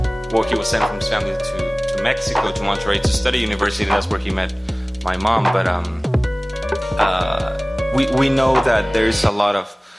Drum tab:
HH |x-----------x---x---x---x---x---x---o-----------x-----------x-----------x-----------x-----------|x-----------x--x--x--x--x-----------o-----------x-----------x-----------x-----------x-----x-----|x-----------x---x---x---x---x---x---o-----------x-----------x-----------x-----------x-----------|x-----------x---x---x---x---x---x---x-----------x-----------x-----------x-----------x-----------|
CP |------------------------------------------------x-----------------------------------------------|------------------------------------------------x-----------------------------------------------|------------------------------------------------x-----------------------------------------------|------------------------------------------------x-----------------------------------------------|
SD |------------------------------r-----------------------------------------------------------------|------------------------------------------------------r-----------------------------------------|------------------------------r-----------------------------------------------------------------|------------------------------------------------------------------------------------------------|
BD |------------------------------------------------------------------------------------------------|------------------------------------------------------------------------------------------o-----|------------------------------------------------------------------------------------------------|------------------------------------------------------------------------------------------o-----|

HH |x-----------x---x---x---x---x---x---o-----------x-----------x-----------x-----------x-----------|x-----------x--x--x--x--x-----------o-----------x-----------x-----------x-----------x-----x-----|
CP |------------------------------------------------x-----------------------------------------------|------------------------------------------------x-----------------------------------------------|
SD |------------------------------r-----------------------------------------------------------------|------------------------------------------------------r-----------------------------------------|
BD |------------------------------------------------------------------------------------------------|------------------------------------------------------------------------------------------o-----|